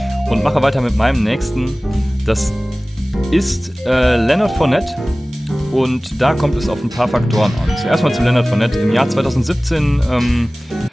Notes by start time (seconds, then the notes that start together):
Already playing: C2 F5
0.10 F5, closed hi-hat
0.25 G#3 D4 G4 C5 D#5, open hi-hat
0.36 G#1 C5, open hi-hat
0.62 closed hi-hat
0.78 muted upright bass stroke, open hi-hat
0.88 C2, open hi-hat
1.14 F#2, closed hi-hat
1.31 F3 A#3 D#4 G#4
1.41 G#1, open hi-hat
1.67 closed hi-hat
1.83 G1 D#3 G#3 D4 G4
1.93 C2, open hi-hat
2.19 closed hi-hat
2.35 G#3 D4 G4 C5, open hi-hat
2.46 G#1, open hi-hat
2.72 closed hi-hat
2.87 open hi-hat
2.97 C2, open hi-hat
3.13 G3 C4 F4 A#4, kick
3.23 closed hi-hat
3.39 open hi-hat
3.49 F2, open hi-hat
3.76 C5, closed hi-hat
3.92 E2 D#5, open hi-hat
4.02 D2 F5, open hi-hat
4.28 F5, closed hi-hat
4.44 D#2 C3 F3 A#3 D#4 G5, open hi-hat
4.55 F2 F5, open hi-hat
4.81 E2, closed hi-hat
4.96 C3 F3 A#3 D#4, open hi-hat
5.07 D2, open hi-hat
5.33 closed hi-hat
5.49 D3 G3 C4 G4, open hi-hat
5.59 F2, open hi-hat
5.85 closed hi-hat
6.01 open hi-hat
6.11 D2, open hi-hat
6.27 C3 F3 A#3 D#4
6.37 closed hi-hat
6.52 E2, kick, open hi-hat
6.63 D#2 G3 A#3 C#4 E4, open hi-hat
6.90 snare
7.05 G3 A#3 C#4 E4
7.16 A#2, mid tom
7.31 snare
7.42 snare
7.57 kick, crash
7.67 G#2 A#4 F#5
7.84 F#3 B3 F4 A#4
7.93 F#4 D#5, closed hi-hat
8.09 F#3 B3 F4 G#4 A#4 F5, open hi-hat
8.19 B2 F#4 D#5, open hi-hat
8.45 D#4 B4, closed hi-hat
8.62 open hi-hat
8.68 G#2 B3 D#4 G#4
8.72 A#4, open hi-hat
8.87 C#3 F#3 B3 D#4 F4 B4
8.98 closed hi-hat
9.14 open hi-hat
9.24 D#2, open hi-hat
9.50 A#1, closed hi-hat
9.66 open hi-hat
9.76 B1, open hi-hat
10.02 D#2, closed hi-hat
10.18 snare, open hi-hat
10.28 D#2, open hi-hat
10.54 closed hi-hat
10.70 D#3 G#3 C#4 F#4, open hi-hat
10.80 B1, open hi-hat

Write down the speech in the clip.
und mache weiter mit meinem nächsten. Das ist äh, Leonard Fournette. Und da kommt es auf ein paar Faktoren an. Zuerst mal zu Leonard Fournette. Im Jahr 2017 ähm,